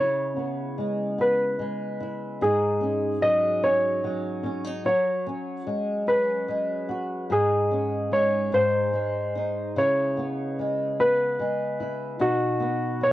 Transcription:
0, 0, Header, 1, 3, 480
1, 0, Start_track
1, 0, Key_signature, 4, "minor"
1, 0, Tempo, 817439
1, 1422, Time_signature, 6, 3, 24, 8
1, 7704, End_track
2, 0, Start_track
2, 0, Title_t, "Grand piano"
2, 0, Program_c, 0, 0
2, 0, Note_on_c, 0, 73, 65
2, 430, Note_off_c, 0, 73, 0
2, 711, Note_on_c, 0, 71, 60
2, 1422, Note_on_c, 0, 68, 71
2, 1449, Note_off_c, 0, 71, 0
2, 1878, Note_off_c, 0, 68, 0
2, 1893, Note_on_c, 0, 75, 77
2, 2135, Note_on_c, 0, 73, 70
2, 2143, Note_off_c, 0, 75, 0
2, 2844, Note_off_c, 0, 73, 0
2, 2853, Note_on_c, 0, 73, 68
2, 3308, Note_off_c, 0, 73, 0
2, 3570, Note_on_c, 0, 71, 65
2, 4299, Note_on_c, 0, 68, 75
2, 4310, Note_off_c, 0, 71, 0
2, 4774, Note_on_c, 0, 73, 74
2, 4788, Note_off_c, 0, 68, 0
2, 5014, Note_on_c, 0, 72, 69
2, 5019, Note_off_c, 0, 73, 0
2, 5745, Note_on_c, 0, 73, 72
2, 5758, Note_off_c, 0, 72, 0
2, 6198, Note_off_c, 0, 73, 0
2, 6459, Note_on_c, 0, 71, 75
2, 7172, Note_on_c, 0, 66, 73
2, 7196, Note_off_c, 0, 71, 0
2, 7654, Note_on_c, 0, 73, 77
2, 7664, Note_off_c, 0, 66, 0
2, 7704, Note_off_c, 0, 73, 0
2, 7704, End_track
3, 0, Start_track
3, 0, Title_t, "Nylon-string guitar"
3, 0, Program_c, 1, 24
3, 0, Note_on_c, 1, 49, 60
3, 0, Note_on_c, 1, 61, 44
3, 0, Note_on_c, 1, 64, 50
3, 212, Note_off_c, 1, 61, 0
3, 214, Note_on_c, 1, 59, 44
3, 458, Note_on_c, 1, 56, 45
3, 688, Note_off_c, 1, 59, 0
3, 695, Note_on_c, 1, 59, 47
3, 932, Note_off_c, 1, 56, 0
3, 934, Note_on_c, 1, 56, 40
3, 1169, Note_off_c, 1, 64, 0
3, 1176, Note_on_c, 1, 64, 49
3, 1416, Note_off_c, 1, 64, 0
3, 1416, Note_on_c, 1, 44, 62
3, 1419, Note_off_c, 1, 49, 0
3, 1419, Note_on_c, 1, 63, 50
3, 1468, Note_off_c, 1, 59, 0
3, 1649, Note_on_c, 1, 61, 44
3, 1885, Note_off_c, 1, 56, 0
3, 1888, Note_on_c, 1, 54, 44
3, 2129, Note_off_c, 1, 61, 0
3, 2131, Note_on_c, 1, 61, 49
3, 2370, Note_off_c, 1, 54, 0
3, 2372, Note_on_c, 1, 54, 43
3, 2600, Note_off_c, 1, 63, 0
3, 2602, Note_off_c, 1, 61, 0
3, 2602, Note_on_c, 1, 61, 53
3, 2726, Note_off_c, 1, 61, 0
3, 2726, Note_on_c, 1, 63, 44
3, 2847, Note_off_c, 1, 54, 0
3, 2847, Note_on_c, 1, 54, 65
3, 2850, Note_off_c, 1, 63, 0
3, 2852, Note_on_c, 1, 66, 55
3, 2853, Note_off_c, 1, 44, 0
3, 3091, Note_on_c, 1, 61, 49
3, 3326, Note_on_c, 1, 56, 46
3, 3561, Note_off_c, 1, 61, 0
3, 3564, Note_on_c, 1, 61, 48
3, 3804, Note_off_c, 1, 56, 0
3, 3806, Note_on_c, 1, 56, 45
3, 4037, Note_off_c, 1, 66, 0
3, 4044, Note_on_c, 1, 66, 49
3, 4286, Note_off_c, 1, 54, 0
3, 4286, Note_off_c, 1, 66, 0
3, 4286, Note_on_c, 1, 44, 59
3, 4289, Note_on_c, 1, 63, 52
3, 4333, Note_off_c, 1, 61, 0
3, 4529, Note_on_c, 1, 61, 43
3, 4764, Note_off_c, 1, 56, 0
3, 4766, Note_on_c, 1, 56, 45
3, 4996, Note_off_c, 1, 44, 0
3, 5003, Note_on_c, 1, 44, 58
3, 5057, Note_off_c, 1, 63, 0
3, 5058, Note_off_c, 1, 61, 0
3, 5243, Note_off_c, 1, 56, 0
3, 5245, Note_on_c, 1, 56, 41
3, 5492, Note_on_c, 1, 63, 48
3, 5731, Note_off_c, 1, 63, 0
3, 5732, Note_on_c, 1, 49, 62
3, 5734, Note_on_c, 1, 64, 50
3, 5779, Note_off_c, 1, 44, 0
3, 5973, Note_on_c, 1, 59, 44
3, 6216, Note_off_c, 1, 56, 0
3, 6218, Note_on_c, 1, 56, 43
3, 6454, Note_off_c, 1, 59, 0
3, 6456, Note_on_c, 1, 59, 47
3, 6683, Note_off_c, 1, 56, 0
3, 6690, Note_on_c, 1, 56, 46
3, 6921, Note_off_c, 1, 64, 0
3, 6928, Note_on_c, 1, 64, 51
3, 7161, Note_on_c, 1, 47, 67
3, 7162, Note_off_c, 1, 64, 0
3, 7164, Note_on_c, 1, 63, 54
3, 7172, Note_off_c, 1, 49, 0
3, 7218, Note_off_c, 1, 56, 0
3, 7396, Note_off_c, 1, 59, 0
3, 7399, Note_on_c, 1, 59, 46
3, 7640, Note_on_c, 1, 54, 43
3, 7704, Note_off_c, 1, 47, 0
3, 7704, Note_off_c, 1, 54, 0
3, 7704, Note_off_c, 1, 59, 0
3, 7704, Note_off_c, 1, 63, 0
3, 7704, End_track
0, 0, End_of_file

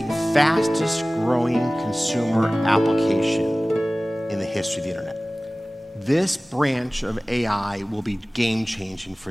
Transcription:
0, 0, Header, 1, 2, 480
1, 0, Start_track
1, 0, Key_signature, 3, "major"
1, 0, Tempo, 709220
1, 552, Tempo, 765306
1, 1512, Time_signature, 4, 2, 24, 8
1, 1512, Tempo, 808625
1, 5630, End_track
2, 0, Start_track
2, 0, Title_t, "Steel-string acoustic guitar"
2, 0, Program_c, 0, 25
2, 0, Note_on_c, 0, 45, 79
2, 58, Note_on_c, 0, 52, 58
2, 65, Note_on_c, 0, 64, 77
2, 380, Note_on_c, 0, 61, 48
2, 384, Note_on_c, 0, 69, 70
2, 526, Note_off_c, 0, 61, 0
2, 528, Note_off_c, 0, 45, 0
2, 536, Note_off_c, 0, 52, 0
2, 543, Note_on_c, 0, 52, 69
2, 544, Note_off_c, 0, 69, 0
2, 547, Note_on_c, 0, 68, 76
2, 549, Note_off_c, 0, 64, 0
2, 1008, Note_on_c, 0, 59, 66
2, 1010, Note_on_c, 0, 62, 45
2, 1339, Note_off_c, 0, 62, 0
2, 1346, Note_on_c, 0, 62, 43
2, 1487, Note_off_c, 0, 59, 0
2, 1490, Note_off_c, 0, 62, 0
2, 1501, Note_on_c, 0, 45, 64
2, 1509, Note_off_c, 0, 68, 0
2, 1551, Note_off_c, 0, 52, 0
2, 1558, Note_on_c, 0, 52, 64
2, 1617, Note_on_c, 0, 61, 64
2, 1677, Note_on_c, 0, 64, 55
2, 1757, Note_on_c, 0, 69, 76
2, 2308, Note_off_c, 0, 69, 0
2, 2313, Note_off_c, 0, 61, 0
2, 2315, Note_on_c, 0, 69, 71
2, 2346, Note_off_c, 0, 64, 0
2, 2349, Note_on_c, 0, 73, 70
2, 4318, Note_off_c, 0, 45, 0
2, 4322, Note_off_c, 0, 69, 0
2, 4338, Note_off_c, 0, 73, 0
2, 4346, Note_off_c, 0, 52, 0
2, 5630, End_track
0, 0, End_of_file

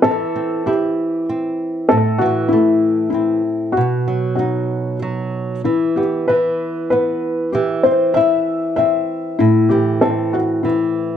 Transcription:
0, 0, Header, 1, 3, 480
1, 0, Start_track
1, 0, Tempo, 624350
1, 28, Time_signature, 3, 2, 24, 8
1, 8584, End_track
2, 0, Start_track
2, 0, Title_t, "Felt piano"
2, 0, Program_c, 0, 0
2, 18, Note_on_c, 0, 69, 86
2, 508, Note_on_c, 0, 67, 76
2, 521, Note_off_c, 0, 69, 0
2, 957, Note_off_c, 0, 67, 0
2, 1451, Note_on_c, 0, 69, 91
2, 1679, Note_on_c, 0, 66, 88
2, 1700, Note_off_c, 0, 69, 0
2, 1910, Note_on_c, 0, 64, 83
2, 1934, Note_off_c, 0, 66, 0
2, 2371, Note_off_c, 0, 64, 0
2, 2383, Note_on_c, 0, 64, 74
2, 2862, Note_on_c, 0, 66, 82
2, 2888, Note_off_c, 0, 64, 0
2, 3336, Note_off_c, 0, 66, 0
2, 3348, Note_on_c, 0, 66, 64
2, 3814, Note_off_c, 0, 66, 0
2, 4338, Note_on_c, 0, 64, 69
2, 4581, Note_on_c, 0, 67, 71
2, 4590, Note_off_c, 0, 64, 0
2, 4825, Note_on_c, 0, 71, 83
2, 4835, Note_off_c, 0, 67, 0
2, 5295, Note_off_c, 0, 71, 0
2, 5307, Note_on_c, 0, 71, 82
2, 5758, Note_off_c, 0, 71, 0
2, 5784, Note_on_c, 0, 67, 78
2, 6023, Note_on_c, 0, 72, 89
2, 6035, Note_off_c, 0, 67, 0
2, 6258, Note_on_c, 0, 76, 99
2, 6273, Note_off_c, 0, 72, 0
2, 6725, Note_off_c, 0, 76, 0
2, 6737, Note_on_c, 0, 76, 94
2, 7217, Note_on_c, 0, 64, 91
2, 7234, Note_off_c, 0, 76, 0
2, 7442, Note_off_c, 0, 64, 0
2, 7450, Note_on_c, 0, 67, 85
2, 7698, Note_on_c, 0, 69, 82
2, 7703, Note_off_c, 0, 67, 0
2, 7942, Note_on_c, 0, 66, 71
2, 7947, Note_off_c, 0, 69, 0
2, 8172, Note_on_c, 0, 64, 69
2, 8190, Note_off_c, 0, 66, 0
2, 8584, Note_off_c, 0, 64, 0
2, 8584, End_track
3, 0, Start_track
3, 0, Title_t, "Nylon-string guitar"
3, 0, Program_c, 1, 24
3, 32, Note_on_c, 1, 52, 63
3, 274, Note_on_c, 1, 60, 46
3, 513, Note_on_c, 1, 64, 52
3, 986, Note_off_c, 1, 60, 0
3, 995, Note_on_c, 1, 60, 48
3, 1434, Note_off_c, 1, 52, 0
3, 1435, Note_off_c, 1, 64, 0
3, 1451, Note_off_c, 1, 60, 0
3, 1471, Note_on_c, 1, 45, 57
3, 1702, Note_on_c, 1, 52, 51
3, 1943, Note_on_c, 1, 57, 57
3, 2415, Note_on_c, 1, 60, 48
3, 2622, Note_off_c, 1, 52, 0
3, 2862, Note_off_c, 1, 45, 0
3, 2863, Note_off_c, 1, 57, 0
3, 2876, Note_off_c, 1, 60, 0
3, 2899, Note_on_c, 1, 47, 59
3, 3134, Note_on_c, 1, 54, 46
3, 3377, Note_on_c, 1, 63, 47
3, 3853, Note_off_c, 1, 54, 0
3, 3862, Note_on_c, 1, 54, 50
3, 4316, Note_off_c, 1, 47, 0
3, 4316, Note_off_c, 1, 63, 0
3, 4330, Note_off_c, 1, 54, 0
3, 4344, Note_on_c, 1, 52, 58
3, 4592, Note_on_c, 1, 59, 46
3, 4829, Note_off_c, 1, 52, 0
3, 4838, Note_on_c, 1, 52, 47
3, 5313, Note_off_c, 1, 59, 0
3, 5322, Note_on_c, 1, 59, 48
3, 5768, Note_off_c, 1, 52, 0
3, 5782, Note_off_c, 1, 59, 0
3, 5801, Note_on_c, 1, 52, 60
3, 6042, Note_on_c, 1, 60, 45
3, 6279, Note_on_c, 1, 64, 54
3, 6742, Note_off_c, 1, 60, 0
3, 6752, Note_on_c, 1, 60, 47
3, 7198, Note_off_c, 1, 52, 0
3, 7200, Note_off_c, 1, 64, 0
3, 7212, Note_off_c, 1, 60, 0
3, 7229, Note_on_c, 1, 45, 55
3, 7466, Note_on_c, 1, 52, 49
3, 7704, Note_on_c, 1, 60, 57
3, 8176, Note_off_c, 1, 52, 0
3, 8185, Note_on_c, 1, 52, 47
3, 8584, Note_off_c, 1, 45, 0
3, 8584, Note_off_c, 1, 52, 0
3, 8584, Note_off_c, 1, 60, 0
3, 8584, End_track
0, 0, End_of_file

